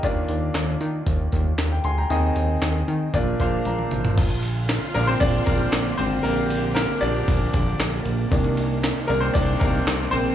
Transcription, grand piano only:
<<
  \new Staff \with { instrumentName = "Grand piano" } { \time 4/4 \key bes \mixolydian \tempo 4 = 116 << { r2. r16 g''16 <aes'' c'''>16 <g'' bes''>16~ | <g'' bes''>16 r2 r16 f''8 bes''4 | r4. bes'16 <c' c''>16 <d' d''>8 <bes bes'>4 <c' c''>8 | <bes bes'>4 <bes bes'>8 d''4. r4 |
r4. bes'16 <c' c''>16 <d' d''>8 <bes bes'>4 <c' c''>8 | } \\ { <bes d' f' d''>4. r2 r8 | <c' ees' aes' ees''>4. r8 <bes d' f' d''>8 <bes d' f' c''>4 r8 | r1 | r1 |
r1 | } >> }
  \new Staff \with { instrumentName = "Grand piano" } { \time 4/4 \key bes \mixolydian ees4. r2 r8 | ees4. r8 bes,4. r8 | r4. <f bes d'>8 r2 | r4. <f bes d'>4. r4 |
<ees bes d'>4. <ees bes d'>8 r2 | }
>>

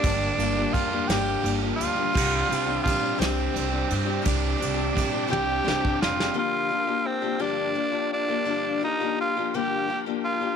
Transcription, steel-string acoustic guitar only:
\new Staff \with { instrumentName = "Steel-string acoustic guitar" } { \time 6/8 \key g \minor \tempo 4. = 57 <g, d f bes d' g'>8 <f bes d' g'>16 <f bes d' g'>8 <f bes d' g'>16 <g, d f bes d' g'>8 <f bes d' g'>16 <f bes d' g'>8 <f bes d' g'>16 | <c g c' d' g'>8 <g c' d' g'>16 <c' d' g'>8 <c' d' g'>16 <c g c' d' g'>8 <g c' d' g'>16 <c' d' g'>8 <c' d' g'>16 | <c g c' d' g'>8 <g c' d' g'>16 <c' d' g'>8 <c' d' g'>16 <c g c' d' g'>8 <g c' d' g'>16 <c' d' g'>8 <c' d' g'>16 | <g, d f bes d' g'>8 <f bes d' g'>16 <f bes d' g'>8 <f bes d' g'>16 <g, d f bes d' g'>8 <f bes d' g'>16 <f bes d' g'>8 <f bes d' g'>16 |
<g, d f bes d' g'>8 <f bes d' g'>16 <f bes d' g'>8 <f bes d' g'>16 <g, d f bes d' g'>8 <f bes d' g'>16 <f bes d' g'>8 <f bes d' g'>16 | }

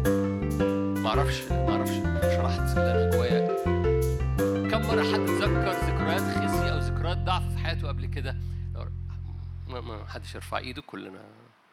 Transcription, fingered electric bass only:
\new Staff \with { instrumentName = "Fingered electric bass" } { \clef bass \time 12/8 \key f \lydian \tempo 4. = 111 g,4 d,8 g,4. c,8 r8 c,8 g,4 e,8 | f,4 c,8 f,4. f8 r8 f,8 c,4 c,8 | g,4 d,8 g,4. c,8 r8 c,8 g,4 g,8 | f,,1.~ |
f,,1. | }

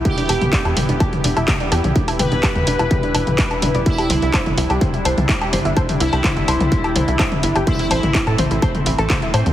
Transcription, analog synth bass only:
\new Staff \with { instrumentName = "Analog synth bass" } { \clef bass \time 4/4 \key e \minor \tempo 4 = 126 r8 e,,16 e,,16 r16 e,16 e,,16 e,,16 r8 e,,16 e,,16 r8 e,16 b,,16 | r8 e,,16 e,,16 r16 e,16 e,,16 e,,16 r8 e,,16 e,,16 r8 e,,16 e,,16 | r8 c,16 c,16 r16 g,,16 c,16 c,16 r8 c,16 c,16 r8 g,,16 g,,16 | r8 c,16 c,16 r16 g,,16 c,16 c,16 r8 c,16 c,16 r8 g,,16 g,,16 |
r8 a,,16 a,,16 r16 a,16 a,,16 a,,16 r8 a,,16 a,,16 r8 a,16 e,16 | }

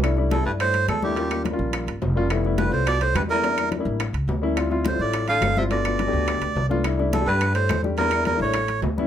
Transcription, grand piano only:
\new Staff \with { instrumentName = "Grand piano" } { \time 4/4 \key c \major \tempo 4 = 211 <g a d' e'>16 r16 <g a d' e'>8 r16 <g a d' e'>4. r8. <g a d' e'>16 r16 | <g bes des' f'>16 r16 <g bes des' f'>8 r16 <g bes des' f'>4. r8. <g bes des' f'>16 r16 | <g a b e'>16 r16 <g a b e'>8 r16 <g a b f'>4. r8. <g a b e'>16 r16 | <g bes d' e'>16 r16 <g bes d' e'>8 r16 <g bes d' e'>8. r4. <g bes cis' e'>16 r16 |
<g c' e' f'>16 r16 <g c' e' f'>8 r16 <g c' e' f'>4. r8. <g c' e' f'>16 r16 | <a b d' f'>16 r16 <a b d' f'>8 r16 <a b d' g'>4. r8. <a b d' f'>16 r16 | <g a d' e'>16 r16 <g a d' e'>8 r16 <g a d' g'>4. r8. <g a d' g'>16 r16 | <g bes d' e'>16 r16 <g bes d' e'>8 r16 <g bes d' e'>8. r4. <g b cis' e'>16 r16 | }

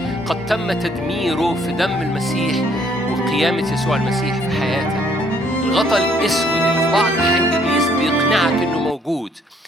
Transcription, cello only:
\new Staff \with { instrumentName = "Cello" } { \time 4/4 \key c \dorian \tempo 4 = 135 g4 f8. ees16 d8. g16 f8. a16 | g8. c'4 bes16 b8. c'16 b8 g8 | a4 g8. f16 ees8. g16 ees8 a16 bes16 | \key f \major c'8. d'16 e'8. d'16 e'4. g'8 |
f'8. e'16 d'8. c'16 d'8. c'16 a8 r8 | }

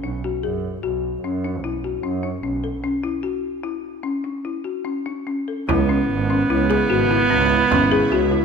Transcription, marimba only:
\new Staff \with { instrumentName = "Marimba" } { \time 7/4 \key cis \phrygian \tempo 4 = 149 d'8 fis'8 gis'4 fis'4 cis'8 d'8 e'8 fis'8 cis'8 d'8 cis'8 a'8 | cis'8 e'8 fis'4 e'4 cis'8 d'8 e'8 fis'8 cis'8 d'8 cis'8 a'8 | e'8 cis'4 cis'8 e'8 gis'8 fis'8 e'8 b4 cis'8 gis'8 fis'8 e'8 | }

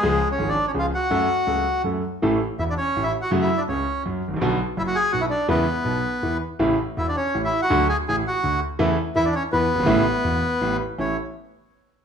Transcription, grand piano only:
\new Staff \with { instrumentName = "Grand piano" } { \clef bass \time 3/4 \key fis \minor \tempo 4 = 164 <cis, cis eis gis cis' gis'>8 r8 <gis,, gis, eis gis cis' gis'>8 r8 <cis, cis eis gis cis' gis'>8 r8 | <fis, fis a cis' a'>8 r8 <cis, cis fis a cis' a'>8 r8 <fis, fis a cis' a'>8 r8 | \key a \major <a,, a, e a cis' a'>8 r8 <e,, e,>8 r8 <a,, a,>8 r8 | <fis, cis fis a fis'>8 r8 <cis, cis>8 r8 <fis, fis>8 r32 gis,,32 a,,32 bes,,32 |
<b,, b, d fis b fis'>8 r8 <fis,, fis,>8 r8 <b,, b,>8 r8 | <e, cis e gis b e'>8 r8 <b,, b,>8 r8 <e, e>8 r8 | <a,, a, cis e a e'>8 r8 <e,, e,>8 r8 <a,, a,>8 r8 | <d, d fis a fis'>8 r8 <a,, a,>8 r8 <d, d>8 r8 |
<e, cis e a e'>8 r8 <e, e>8 r8 <e, e>8 r32 fis,,32 g,,32 gis,,32 | <a,, a, cis e a e'>8 r8 <e,, e,>8 r8 <a,, a,>8 r8 | <a,, a cis' e'>8 r2 r8 | }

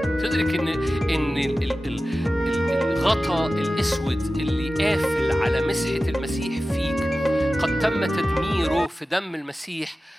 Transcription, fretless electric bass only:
\new Staff \with { instrumentName = "Fretless electric bass" } { \clef bass \time 4/4 \tempo 4 = 108 e,16 r16 e,8. b,,8 b,,4 e,16 r16 b,,16 r16 e,16~ | e,8 e,8. b,,8 b,,8 gis,8 e,8. gis,16 b,,16 | ees,16 r16 ees,8. des,8 bes,,4 ees,16 r16 des,16 r16 ees,16~ | ees,8 ees,8. des,8 bes,,8 g,8 ees,4~ ees,16 | }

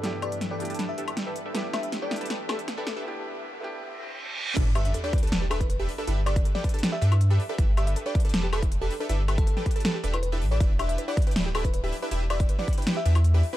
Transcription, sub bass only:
\new Staff \with { instrumentName = "Sub bass" } { \clef bass \time 4/4 \key g \major \tempo 4 = 159 r1 | r1 | r1 | g,,4 r4 e,,4. r8 |
g,,4 r4. g,4 r8 | g,,4 r4 e,,4. r8 | g,,4 r4. e,,4 a,,8 | e,,4 r4 d,,4. r8 |
e,,4 r4. e,4 r8 | }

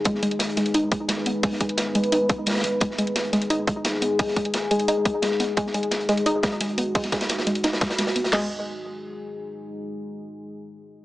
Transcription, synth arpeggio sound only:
\new Staff \with { instrumentName = "Synth arpeggio sound" } { \clef bass \time 4/4 \key gis \minor \tempo 4 = 174 gis8 gis8 r8 gis8 dis'8 gis8 gis8 b8 | gis8 gis8 r8 gis8 dis'8 gis8 gis8 gis8 | gis8 gis8 r8 gis8 dis'8 gis8 gis8 b8 | gis8 gis8 r8 gis8 dis'8 gis8 gis8 b8 |
gis8 gis8 r8 gis8 dis'8 gis8 gis8 b8 | gis8 gis8 r8 gis8 dis'8 gis8 gis8 b8 | gis8 r2. r8 | r1 | }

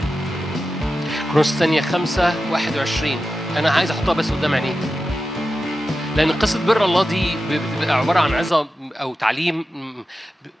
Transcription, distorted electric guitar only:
\new Staff \with { instrumentName = "Distorted electric guitar" } { \clef bass \time 4/4 \key a \major \tempo 4 = 113 <fis, cis fis>8 <fis, cis fis>8 <fis, cis fis>8 <d a d'>8 <d a d'>8 <d a d'>8 <d a d'>8 <d a d'>8 | <a, e a>8 <a, e a>8 <a, e a>8 <a, e a>8 <a, e a>8 <a, e a>8 <a, e a>8 <a, e a>8 | <fis, cis fis>8 <fis, cis fis>8 <fis, cis fis>8 <d a d'>8 <d a d'>8 <d a d'>8 <d a d'>8 <d a d'>8 | <a, e a>8 <a, e a>8 <a, e a>8 <a, e a>8 <a, e a>8 <a, e a>8 <a, e a>8 <a, e a>8 | }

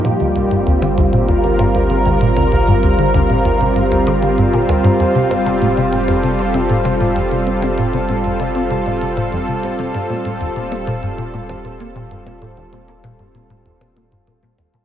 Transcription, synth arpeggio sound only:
\new Staff \with { instrumentName = "Synth arpeggio sound" } { \clef bass \time 4/4 \key g \minor \tempo 4 = 97 bes,16 d,16 c,16 g,16 d,16 d16 d,16 bes,16 d,16 c,16 g,16 d,16 d16 d,16 bes,16 d,16 | c,16 g,16 d,16 d16 d,16 bes,16 d,16 c,16 g,16 d,16 d16 d16 g,16 bes,16 d,16 g,16 | f,16 c16 c'16 c16 a,16 c16 a,16 f,16 c16 c'16 c16 a,16 c16 a,16 f,16 c16 | c'16 c16 a,16 c16 a,16 f,16 c16 c'16 c16 a,16 c16 a,16 f,16 c16 c'16 c16 |
g,16 bes,16 a,16 ees,16 bes,16 bes16 bes,16 g,16 bes,16 a,16 ees,16 bes,16 bes16 bes,16 g,16 bes,16 | a,16 ees,16 bes,16 bes16 bes,16 g,16 bes,16 a,16 ees,16 bes,16 bes,16 g,16 bes,16 bes,16 ees,16 bes,16 | }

